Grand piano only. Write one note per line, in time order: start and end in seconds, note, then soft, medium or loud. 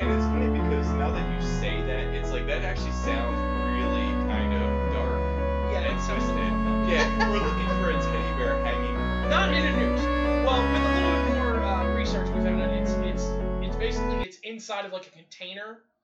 0.00 1.09 D2 medium
0.00 0.22 A2 soft
0.05 0.29 F4 soft
0.05 0.30 A4 soft
0.33 0.75 D4 soft
0.59 0.83 F4 soft
0.59 0.84 A4 soft
0.86 1.14 A2 soft
1.14 2.74 E2 soft
1.41 1.85 B2 soft
1.68 1.93 E4 soft
1.68 1.93 G#4 soft
1.95 2.39 B3 soft
2.23 2.48 E4 soft
2.23 2.48 G#4 soft
2.50 2.77 B2 soft
2.77 4.30 B1 soft
3.04 3.27 B3 soft
3.04 3.27 C#5 soft
3.29 3.53 D4 soft
3.29 3.53 C#5 soft
3.55 3.79 B3 soft
3.55 3.79 C#5 soft
3.82 4.05 D4 soft
3.82 4.06 C#5 soft
4.07 4.31 B3 soft
4.07 4.31 C#5 soft
4.34 5.85 C#2 soft
4.59 4.83 B3 soft
4.59 4.83 C#5 soft
4.86 5.09 C#4 soft
4.86 5.09 C#5 soft
5.12 5.35 B3 soft
5.12 5.35 C#5 soft
5.37 5.61 C#4 soft
5.37 5.61 C#5 soft
5.62 5.86 B3 soft
5.62 5.86 C#5 soft
5.88 7.38 F#2 soft
6.15 6.38 A3 soft
6.15 6.38 C#5 soft
6.39 6.63 C#4 soft
6.39 6.63 C#5 soft
6.65 6.89 A3 soft
6.65 6.89 C#5 soft
6.90 7.14 C#4 soft
6.90 7.14 C#5 soft
7.16 7.40 A3 soft
7.16 7.40 C#5 soft
7.41 8.92 A1 medium
7.66 7.90 B3 soft
7.66 7.90 C#5 soft
7.92 8.16 C#4 soft
7.92 8.16 C#5 soft
8.18 8.42 B3 soft
8.18 8.42 C#5 soft
8.44 8.68 C#4 soft
8.44 8.68 C#5 soft
8.71 8.94 B3 soft
8.71 8.94 C#5 soft
8.96 10.46 B1 medium
9.23 9.46 B3 soft
9.23 9.46 C#5 soft
9.47 9.71 D4 soft
9.47 9.71 C#5 soft
9.73 9.96 B3 soft
9.73 9.96 C#5 soft
9.99 10.22 D4 soft
9.99 10.22 C#5 medium
10.24 10.48 B3 soft
10.24 10.48 C#5 soft
10.51 12.02 C#2 medium
10.77 11.00 B3 soft
10.77 11.01 C#5 soft
11.03 11.26 E4 soft
11.03 11.26 C#5 soft
11.29 11.52 B3 soft
11.29 11.52 C#5 soft
11.54 11.78 E4 soft
11.54 11.78 C#5 soft
11.81 12.04 B3 soft
11.81 12.04 C#5 soft
12.06 13.64 F#2 medium
12.32 12.55 A3 soft
12.32 12.56 C#5 soft
12.59 12.82 C#4 soft
12.59 12.83 C#5 soft
12.85 13.09 A3 soft
12.85 13.09 C#5 soft
13.12 13.37 C#4 soft
13.12 13.37 C#5 soft
13.39 13.65 A3 soft
13.39 13.65 C#5 soft
13.69 14.24 E2 soft
13.95 14.20 A3 soft
13.95 14.20 A4 soft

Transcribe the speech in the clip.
And it's funny because now that you say that, it's like that actually sounds really kind of dark. Yeah, and that sounds really fucked up. Yeah, we're looking for a teddy bear hanging from a Not tree. in a noose. Well, with a little bit more uh, research, we found out it's it's it's basically it's inside of like a container